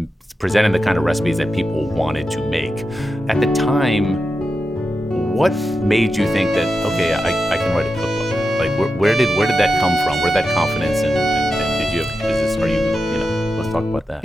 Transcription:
0.49 steel-string acoustic guitar A2 A4
0.86 steel-string acoustic guitar C#4
1.20 steel-string acoustic guitar E3
1.56 steel-string acoustic guitar A4
1.90 steel-string acoustic guitar A2 E4
2.27 steel-string acoustic guitar A4
2.62 steel-string acoustic guitar B2
2.98 steel-string acoustic guitar C#3
3.32 steel-string acoustic guitar D3 F#3 A3 D4 F#4
3.69 steel-string acoustic guitar A3
4.04 steel-string acoustic guitar F#3
4.41 steel-string acoustic guitar G#4
4.76 steel-string acoustic guitar A2 D4
5.11 steel-string acoustic guitar F#4
5.46 steel-string acoustic guitar F#3 D4
5.82 steel-string acoustic guitar F#4
6.17 steel-string acoustic guitar A2 E3 C#4 E4 A4, fiddle C#5
6.53 steel-string acoustic guitar E4, fiddle E5
6.88 steel-string acoustic guitar E3
7.25 steel-string acoustic guitar A4, fiddle E5
7.60 steel-string acoustic guitar A2, fiddle C#5
7.96 steel-string acoustic guitar E4, fiddle B4
8.30 steel-string acoustic guitar B2, fiddle C#5
8.66 steel-string acoustic guitar C#3
9.01 steel-string acoustic guitar D3, fiddle D5
9.38 steel-string acoustic guitar D4, fiddle F#5
9.73 steel-string acoustic guitar F#3
10.09 steel-string acoustic guitar F#4, fiddle F#5
10.44 steel-string acoustic guitar A2, fiddle D5
10.80 steel-string acoustic guitar D4, fiddle C#5
11.15 steel-string acoustic guitar F#3 A3, fiddle F#5
11.51 steel-string acoustic guitar D4, fiddle E5
11.87 steel-string acoustic guitar A2
12.22 steel-string acoustic guitar E4, fiddle C#5
12.58 steel-string acoustic guitar E3, fiddle C#5
12.94 steel-string acoustic guitar A4, fiddle B4
13.29 steel-string acoustic guitar A2
13.65 steel-string acoustic guitar E4

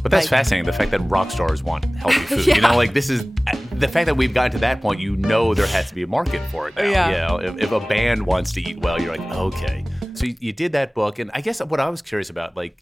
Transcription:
Already playing: fingered electric bass C2
0.12 muted fingered electric bass stroke, closed hi-hat, muted conga, low conga
0.30 fingered electric bass A#2, snare, closed hi-hat
0.46 clean electric guitar G#3, kick, closed hi-hat
0.64 fingered electric bass A#1, clean electric guitar G#3 D4 F4 D5, closed hi-hat
0.80 muted clean electric guitar stroke, muted fingered electric bass stroke, snare, closed hi-hat, high conga
0.99 fingered electric bass A#1, clean electric guitar F3, closed hi-hat
1.14 clean electric guitar G#3 A#3 D4 F4 C5, open hi-hat, high conga
1.33 fingered electric bass B1, closed hi-hat
1.49 fingered electric bass C2, kick, closed hi-hat, muted conga
1.67 muted clean electric guitar stroke, snare, closed hi-hat
1.83 fingered electric bass C2, clean electric guitar A#3, kick, closed hi-hat, muted conga
2.01 clean electric guitar C4, closed hi-hat
2.16 muted fingered electric bass stroke, snare, closed hi-hat, high conga
2.36 fingered electric bass C2
2.51 clean electric guitar A#3, kick, closed hi-hat, low conga
2.69 fingered electric bass F2, closed hi-hat
2.85 muted fingered electric bass stroke, closed hi-hat, muted conga, low conga
3.03 fingered electric bass C3, closed hi-hat
3.19 clean electric guitar G#3, closed hi-hat
3.37 fingered electric bass C2, kick, closed hi-hat
3.53 muted clean electric guitar stroke, muted fingered electric bass stroke, snare, closed hi-hat, high conga
3.72 fingered electric bass C2, clean electric guitar G3
3.87 clean electric guitar A#3, open hi-hat, high conga
4.06 fingered electric bass B1, closed hi-hat
4.22 fingered electric bass C2, kick, snare
4.40 muted clean electric guitar stroke
4.55 fingered electric bass C2, clean electric guitar A#3, snare, muted conga
4.73 clean electric guitar C4
4.89 muted fingered electric bass stroke, high tom, high conga
5.09 fingered electric bass C2
5.24 clean electric guitar A#3, horn section G4 A#4 D5, high tom
5.43 fingered electric bass F2
5.58 fingered electric bass C2, horn section G4 A#4 D5, kick, snare, crash
6.26 fingered electric bass C2, horn section G4 A#4 D5, kick, snare, crash
6.94 fingered electric bass F1, kick, closed hi-hat
7.13 muted clean electric guitar stroke, snare, closed hi-hat
7.29 clean electric guitar A3, kick, closed hi-hat, muted conga
7.47 clean electric guitar C4, muted fingered electric bass stroke, closed hi-hat
7.62 clean electric guitar A3 D#4 G4 D5, snare, closed hi-hat, high conga
7.80 clean electric guitar A3 D#4 G4 C5, closed hi-hat
7.97 fingered electric bass G#1, clean electric guitar A3, closed hi-hat
8.16 closed hi-hat
8.31 fingered electric bass A1, kick, closed hi-hat, muted conga, low conga
8.65 clean electric guitar G#3, closed hi-hat
8.83 clean electric guitar A3 D#4 G4 C5, kick, closed hi-hat
8.99 muted clean electric guitar stroke, snare, closed hi-hat, high conga
9.17 clean electric guitar F3 A3 D#4 G4 C5, high conga
9.33 fingered electric bass F1, clean electric guitar A3, closed hi-hat, high conga
9.52 fingered electric bass E1, clean electric guitar A3 D#4 G4 C5, closed hi-hat
9.68 fingered electric bass F1, kick, closed hi-hat
9.86 muted clean electric guitar stroke, closed hi-hat
10.02 clean electric guitar A3, closed hi-hat, muted conga
10.20 closed hi-hat

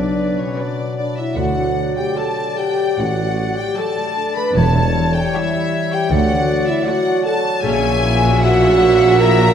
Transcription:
Already playing: tuba B1, double bass section B1, cello section B2, harp B2 F#3, bassoon F#3, french horn section D4, clarinet B4, violin section D5, flute section D5
0.19 harp B3
0.38 harp F#4, violin section C#5, flute section C#5
0.42 french horn section C#4
0.57 viola section F#3 B4, french horn section D4, violin section D5, harp D5, flute section D5
0.79 harp B4
0.97 french horn section D4, violin section D5, flute section D5, harp F#5
1.17 french horn section E4, violin section E5, flute section E5, harp D6
1.35 double bass section D2, tuba D2, cello section D2, harp D3, french horn section F#4, clarinet D5, violin section F#5, flute section F#5
1.57 harp D4
1.78 harp A3
1.96 harp F#4, french horn section G4, violin section G5, flute section G5
2.15 viola section F#3 A4, french horn section A4, harp D5, violin section D5 A5, flute section A5
2.37 harp A4
2.56 french horn section G4, harp F#5, violin section G5, flute section G5
2.78 harp D6
2.96 tuba A1, double bass section A1, cello section A2, french horn section F#4, harp F#5, violin section F#5, flute section F#5
3.18 harp D6
3.37 harp F#5
3.57 french horn section G4, harp D5, violin section G5, flute section G5
3.77 viola section F#3 A4, harp F#4, french horn section A4, violin section D5 A5, flute section A5
3.97 harp A3
4.16 harp D4
4.36 harp A3, french horn section B4, violin section B5, flute section B5
4.55 tuba E1, double bass section E1, cello section E2, harp E3, bassoon G3, clarinet C#5, violin section A5, flute section A5
4.59 french horn section A4
4.75 harp E4
4.95 harp G3
5.15 harp G4, french horn section G4, violin section G5, flute section G5
5.33 viola section G3 G4, french horn section E4, violin section C#5 E5, harp C#5
5.37 flute section E5
5.53 harp G4
5.72 harp G5
5.91 french horn section G4, violin section G5, flute section G5, harp C#6
6.09 cello section D2, double bass section D2, tuba D2, harp D3, bassoon F#3, french horn section F#4, clarinet D5, violin section F#5, flute section F#5
6.29 harp D4
6.48 harp A3
6.67 french horn section E4, harp F#4, violin section E5, flute section E5
6.85 viola section A3 F#4, french horn section F#4, harp D5, violin section D5 F#5, flute section F#5
7.06 harp A4
7.24 french horn section A4, harp F#5, violin section A5, flute section A5
7.44 harp D6
7.62 double bass section A#1, tuba A#1, harp A#2, cello section A#2, viola section A#3 C#4, french horn section G#4, violin section E5 G#5, clarinet E5, flute section G#5
7.83 harp A#3, viola section C#4
8.02 harp C#4, viola section E4
8.22 viola section F#4, harp F#4
8.41 viola section E4, french horn section F#4, harp E5, violin section F#5, flute section F#5
8.62 viola section C#4, harp C#5
8.81 viola section A#3, harp F#5
9.01 viola section C#4, harp E6
9.19 viola section E4, french horn section A#4, harp F#5, flute section A#5, violin section A#5
9.40 viola section F#4, harp E6

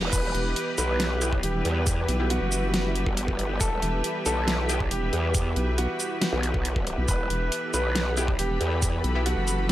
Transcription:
Already playing: supersaw synth E3 B3 B4, string section G4 B4 D#5, reverse cymbal
0.02 wobble bass E1
0.13 wobble bass E1, supersaw synth G3, grand piano B4, kick, closed hi-hat, crash, shaker
0.35 wobble bass E1, closed hi-hat
0.56 closed hi-hat
0.78 wobble bass B1, grand piano B4, string section E5, closed hi-hat, shaker
1.00 snare, closed hi-hat
1.21 synth stab B3 E4 G4, closed hi-hat, shaker
1.33 kick
1.43 wobble bass E1, grand piano G4, closed hi-hat
1.65 wobble bass E2, closed hi-hat
1.87 kick, closed hi-hat, shaker
2.08 wobble bass B1, closed hi-hat
2.20 synth stab B3 E4 G4
2.30 grand piano F#4, closed hi-hat
2.41 wobble bass F#1
2.52 closed hi-hat, shaker
2.74 snare, closed hi-hat
2.95 closed hi-hat
3.06 wobble bass G1, kick
3.17 closed hi-hat
3.28 kick
3.39 closed hi-hat
3.61 wobble bass E1, grand piano A4, kick, closed hi-hat, shaker
3.82 wobble bass E1, closed hi-hat
4.04 closed hi-hat
4.26 wobble bass B1, grand piano A4, closed hi-hat, shaker
4.48 snare, closed hi-hat
4.69 synth stab B3 E4 G4, closed hi-hat, shaker
4.80 kick
4.91 wobble bass E1, grand piano G4, closed hi-hat
5.13 wobble bass E2, closed hi-hat
5.35 kick, closed hi-hat, shaker
5.56 wobble bass B1, closed hi-hat
5.78 grand piano F#4, closed hi-hat
6.00 closed hi-hat, shaker
6.22 snare, closed hi-hat
6.33 wobble bass B1
6.43 closed hi-hat
6.54 kick
6.65 closed hi-hat
6.76 kick
6.87 closed hi-hat
6.98 wobble bass B1
7.08 wobble bass E1, supersaw synth A4, grand piano B4, kick, closed hi-hat, shaker
7.30 wobble bass E1, closed hi-hat
7.52 closed hi-hat
7.74 wobble bass B1, grand piano B4, string section B5, closed hi-hat, shaker
7.95 snare, closed hi-hat
8.17 synth stab B3 E4 G4, closed hi-hat, shaker
8.28 kick
8.39 wobble bass E1, grand piano G4, closed hi-hat
8.61 wobble bass E2, closed hi-hat
8.82 kick, closed hi-hat, shaker
9.04 wobble bass B1, closed hi-hat
9.15 synth stab B3 E4 G4
9.26 grand piano F#4, closed hi-hat
9.37 wobble bass F#1
9.48 closed hi-hat, shaker

